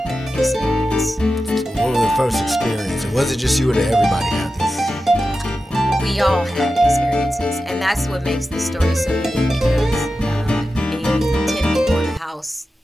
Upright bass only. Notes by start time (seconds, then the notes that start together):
0.05 C2
0.61 A1
1.18 D2
1.75 G1
2.31 D2
2.87 F1
3.44 C2
4.01 A#1
4.56 F2
5.13 G1
5.71 C2
6.26 F2
6.82 C2
7.39 F2
7.94 C2
8.51 F2
8.80 E2
9.07 D2
9.35 C2
9.63 A#1
9.91 G1
10.19 G#1
10.46 A#1
10.75 D#2
11.03 C2
11.32 D2
11.60 D#2
11.88 E2